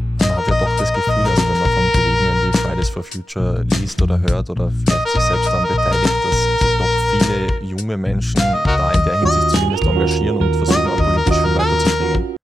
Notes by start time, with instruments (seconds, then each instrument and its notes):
Already playing: fingered electric bass A#1
0.19 harmonica D#5, snare, closed hi-hat
0.38 harmonica A#4
0.48 fingered electric bass A#1, harmonica D#5, kick
0.67 harmonica A#4
0.77 harmonica D#5, closed hi-hat
0.96 harmonica A#4
1.07 fingered electric bass A#1, harmonica D#5
1.24 harmonica A#4, snare
1.36 harmonica A#4, snare, closed hi-hat
1.54 snare
1.65 fingered electric bass A#1, kick
1.94 fingered electric bass A#1, kick, closed hi-hat
2.53 snare, closed hi-hat
2.82 kick
3.11 closed hi-hat
3.40 fingered electric bass A#1
3.70 snare, closed hi-hat
3.87 snare
3.98 fingered electric bass F2, kick
4.28 fingered electric bass A#1, kick, closed hi-hat
4.56 fingered electric bass A#1
4.86 snare, closed hi-hat
4.90 harmonica D#5
5.06 harmonica A#4
5.15 fingered electric bass A#1, harmonica D#5, kick
5.35 harmonica A#4
5.45 harmonica D#5, closed hi-hat
5.65 harmonica A#4
5.73 fingered electric bass A#1
5.78 harmonica D#5
5.92 harmonica A#4, snare
6.04 harmonica A#4, snare, closed hi-hat
6.32 fingered electric bass A#1, kick
6.61 fingered electric bass A#1, kick, closed hi-hat
7.20 snare, closed hi-hat
7.49 kick
7.78 closed hi-hat
8.06 fingered electric bass A#1
8.36 harmonica F5, snare, closed hi-hat
8.54 harmonica D#5
8.65 fingered electric bass C#2, harmonica F#4 A#4 D#5, kick
8.94 fingered electric bass D#2, kick, closed hi-hat
9.21 fingered electric bass D#2, reed electric piano C#4 F4 F#4
9.25 harmonica D#5
9.52 clean electric guitar G#4, snare, closed hi-hat
9.70 clean electric guitar A#4
9.81 fingered electric bass D#2, kick
9.95 reed electric piano C#4 F4 F#4
10.11 closed hi-hat
10.40 fingered electric bass D#2, clean electric guitar A#4
10.68 reed electric piano C#4 F4 F#4, harmonica D#5, snare, closed hi-hat
10.87 harmonica A#4
10.98 fingered electric bass D#2, harmonica D#5, kick
11.17 harmonica A#4
11.26 fingered electric bass D#2, reed electric piano C#4 F4 F#4, kick, closed hi-hat
11.31 harmonica D#5
11.45 harmonica A#4
11.59 harmonica A#4
11.85 snare, closed hi-hat
12.00 reed electric piano C#4 F4 F#4
12.15 kick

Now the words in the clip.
Man hat ja doch das Gefühl, also wenn man von Bewegungen wie Fridays for Future liest oder hört oder vielleicht sich selbst daran beteiligt, dass sich doch viele junge Menschen da in der Hinsicht zumindest engagieren und versuchen auch politisch viel weiterzubringen.